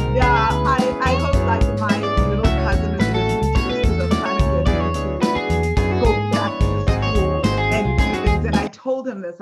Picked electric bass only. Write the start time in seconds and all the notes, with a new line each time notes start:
0.08 C2
0.22 C#2
0.50 D2
0.92 muted picked electric bass stroke
1.06 E2
1.33 F#2
1.61 G#2
2.17 C2
2.45 C#2
2.72 E2
3.00 A1
3.42 C#2
3.70 muted picked electric bass stroke
3.83 E2
4.39 C#2
4.52 D#2
4.66 E2
4.95 D2
5.36 muted picked electric bass stroke
5.50 E2
5.77 F#2
6.05 G#2
6.61 G1
6.88 G#1
7.15 D#2
7.44 G#1
7.85 C2
8.13 muted picked electric bass stroke
8.26 D#2